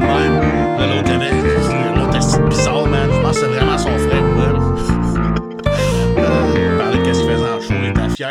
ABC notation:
X:1
M:4/4
L:1/16
Q:1/4=118
K:Eblyd
V:1 name="Alto saxophone"
F G2 E F2 D E F2 G A2 F2 G- | G z3 c B A2 c B A2 G F A2- | A4 z8 d c B2 | d c B2 A G B6 z4 |]
V:2 name="Grand piano"
[E,B,DF]2 [E,B,DEF]6 z4 [=E,B,DA]4 | [E,A,DG]2 [E,A,DG]6 z8 | [F,B,CA]2 [F,B,CA]6 z8 | [F,A,DG]2 [F,A,DG]6 z8 |]
V:3 name="Slap bass" clef=bass
E,,3 D,,2 z G,,2 F,, z E,, D,, C,, C, z C,, | F,,,3 G,,,2 z G,,,2 F,,,2 z2 A,,,2 D,,2 | G,,,3 F,,,2 z B,,,2 A,,,2 z2 G,,,2 B,,,2 | E,,3 F,,2 z F,,2 E,,2 z2 G,,2 B,,,2 |]